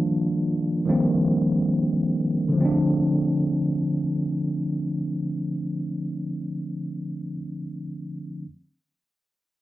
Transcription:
Already playing: D#3 F3 G3 A#3 D4 F4
0.85 D#3 F3 G3 A#3 C4
2.49 D3
2.53 F3
2.57 A3
2.61 C4
2.65 D4

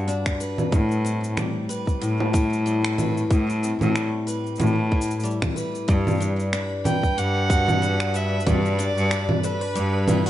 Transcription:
Already playing: G3 F#4 B4
0.08 D4, cabasa
0.26 finger snap, kick, cabasa
0.40 B4, cabasa
0.58 low conga, cabasa
0.72 A2, kick, cabasa
0.91 cabasa
1.05 C4, cabasa
1.24 cabasa
1.37 G3, finger snap, low conga, cabasa
1.69 B4, cabasa
1.87 kick, cabasa
2.01 A2, cabasa
2.20 low conga
2.33 E4, kick, cabasa
2.53 cabasa
2.66 G3, cabasa
2.85 finger snap, cabasa
2.98 B4, low conga, cabasa
3.17 cabasa
3.30 A2, kick, cabasa
3.50 cabasa
3.63 C4, cabasa
3.80 A2, low conga, cabasa
3.95 G3, finger snap, cabasa
4.27 B4, cabasa
4.46 cabasa
4.56 A2, cabasa
4.60 low conga, cabasa
4.66 cabasa
4.92 E4, kick
5.01 cabasa
5.11 cabasa
5.20 G3, cabasa
5.25 cabasa
5.31 cabasa
5.42 finger snap, kick, low conga, cabasa
5.56 B4, cabasa
5.75 cabasa
5.88 G2 G3 B4 B5, kick, cabasa
6.07 low conga, cabasa
6.10 cabasa
6.15 cabasa
6.17 cabasa
6.20 D4, cabasa
6.22 cabasa
6.40 cabasa
6.53 D4, finger snap, cabasa
6.85 B4 G5, low conga, cabasa
7.03 kick, cabasa
7.17 G2 G3 F#5, cabasa
7.50 F#4, kick, cabasa
7.68 low conga, cabasa
7.82 D4, cabasa
8.00 finger snap, cabasa
8.14 B4 E5, cabasa
8.40 cabasa
8.46 G2 G3 D5, kick, low conga, cabasa
8.65 cabasa
8.79 D4, cabasa
8.97 G2, cabasa
9.11 D4, finger snap, cabasa
9.29 low conga
9.43 A4 B4, cabasa
9.61 B4
9.75 G2 G3, cabasa
10.08 E4, low conga, cabasa
10.26 F#4, cabasa

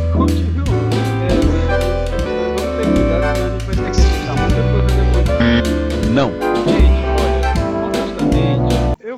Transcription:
Already playing: E2 B3 D5
0.14 F#3 G#3 B3 D4 E4
0.28 hi-hat pedal, ride
0.65 A1, kick, ride
0.70 D3 G3 B3 F#4
0.91 C4, snare, ride
0.95 E3 B3 G4
1.04 hi-hat pedal
1.29 G1 G3 B3 C4 D4 E4, snare, ride
1.34 G3 C4 E4 A4
1.42 E1, kick, ride
1.48 G3 C4 E4 B4
1.68 C4 G4 B4 C5 D5 G5
1.81 hi-hat pedal, ride
2.06 ride
2.11 G3 B3 E4 C5
2.18 D2, kick, ride
2.24 A3 D4 F#4 B4
2.58 A4 D5, hi-hat pedal, ride
2.62 C4 F#4
2.83 F#3 A3 C4 D4 E4, ride
2.96 A1, kick, ride
3.21 A4 C5 D5 F#5
3.35 hi-hat pedal, ride
3.60 ride
3.72 G1, kick, ride
3.76 D3 G3 B3 F#4
3.98 D3 B3 F#4 G4, kick, crash
4.12 hi-hat pedal
4.23 B1
4.36 F#1 G4 B4 D5 F#5, ride
4.40 F#3 B3 D4 A4
4.49 B1 G3 D4 F#4 B4, kick, ride
4.88 D3 F#3 B3 G4, hi-hat pedal, ride
5.13 G3 D4 F#4 B4, ride
5.25 D2 C4 F4 A4 D5, kick, ride
5.53 A3 D4 F4 C5
5.64 F3 A3 C4 D4 E4, hi-hat pedal, ride
5.90 G#3 D4 F4 B4, snare, ride
6.02 G1, kick, ride
6.40 G#3 B3 D4 F4 G#4 B4 F5 G5, hi-hat pedal
6.54 snare
6.65 E3 G3 A3 C4 D4 E4, snare
6.79 C2, kick, crash
7.03 E3 A3 C4 G4
7.17 snare, hi-hat pedal, ride
7.42 A4 C5 E5 G5, ride
7.54 G1 G3 A3 C4 E4, kick, ride
7.93 snare, hi-hat pedal, ride
8.19 D3 E3 G3 A3 B3 C#4 D4 F4, ride
8.31 B1 D3 F3 A3 C#4, kick, ride
8.56 F3 A3 B3 D4
8.70 snare, hi-hat pedal, ride

